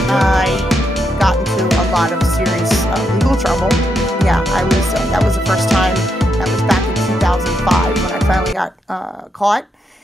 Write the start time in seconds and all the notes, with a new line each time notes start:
Already playing: A3 D4 F4 A4 B4 D5 F5 D6
0.09 closed hi-hat
0.21 D2 B4, kick, closed hi-hat
0.34 closed hi-hat
0.46 D1 A3 D4 F4 E5, open hi-hat
0.59 D1 A3 D4 F4 D5, closed hi-hat
0.71 D2 D5, kick, snare, closed hi-hat
0.84 closed hi-hat
0.96 D1 A3 C4 E4 B4, open hi-hat
1.09 D1
1.21 A1 C4 C5 E5 B5, kick, closed hi-hat
1.34 closed hi-hat
1.46 A2 A3 C4 E4 B4, open hi-hat
1.59 A2, closed hi-hat
1.71 A1 E5, kick, snare, closed hi-hat
1.84 open hi-hat
1.96 A2 A3 C4 E4 B4 E5, open hi-hat
2.08 closed hi-hat
2.21 A1, kick, closed hi-hat
2.33 closed hi-hat
2.46 A2 A3 C4 E4 D5, snare, open hi-hat
2.58 A2, closed hi-hat
2.71 A1 G4, kick, snare, closed hi-hat
2.83 A4, closed hi-hat
2.96 A2 G3 B3 E4 B4, open hi-hat
3.09 A2
3.21 E2 G4 B4 E5, kick, closed hi-hat
3.33 closed hi-hat
3.46 E1 G3 B3 E4 B4, open hi-hat
3.58 E1, closed hi-hat
3.71 E2, kick, snare, closed hi-hat
3.83 closed hi-hat
3.96 E1 G3 B3 E4 B4, snare, open hi-hat
4.08 closed hi-hat
4.21 E2 B4, kick, closed hi-hat
4.33 closed hi-hat
4.46 E1 G3 B3 E4 D5, open hi-hat
4.58 E1 G3 B3 E4 B4, closed hi-hat
4.71 E2 D5, kick, snare, closed hi-hat
4.83 E5, closed hi-hat
4.96 E1 A3 C4 E4 B4, open hi-hat
5.09 E1
5.21 A1 C4 A4 E5, kick, closed hi-hat
5.33 closed hi-hat
5.46 A2 A3 C4 E4 B4, open hi-hat
5.58 A2, closed hi-hat
5.71 A1, kick, snare, closed hi-hat
5.83 open hi-hat
5.96 A2 A3 C4 E4 B4, open hi-hat
6.08 closed hi-hat
6.21 A1 A4, kick, closed hi-hat
6.33 closed hi-hat
6.46 A2 A3 C4 E4 C5, open hi-hat
6.58 A2 A3 C4 E4 B4, closed hi-hat
6.71 A1 G4, kick, snare, closed hi-hat
6.84 A4, closed hi-hat
6.96 A2 A3 D4 F4 D5, open hi-hat
7.08 A2
7.21 D2 B4 D5 F5 D6, kick, closed hi-hat
7.33 closed hi-hat
7.46 D1 A3 D4 F4 D5, open hi-hat
7.59 D1, closed hi-hat
7.71 D2 A4, kick, snare, closed hi-hat
7.84 closed hi-hat
7.96 D1 A3 D4 F4 D5, snare, open hi-hat
8.09 closed hi-hat
8.21 D2 A4, kick, closed hi-hat
8.34 closed hi-hat
8.46 D1 A3 D4 F4 E5, open hi-hat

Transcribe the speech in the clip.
I got into a lot of serious uh, legal trouble. Yeah, I was. Um, that was the first time. That was back in 2005 when I finally got uh, caught,